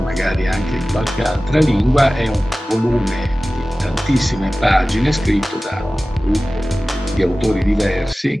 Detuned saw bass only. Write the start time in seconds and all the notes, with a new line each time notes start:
0.00 E1
0.34 E1
1.07 G1
1.80 F1
2.89 G1
3.25 E1
3.98 G1
4.71 F1
5.80 F1
6.16 E1
6.90 G1
7.62 F1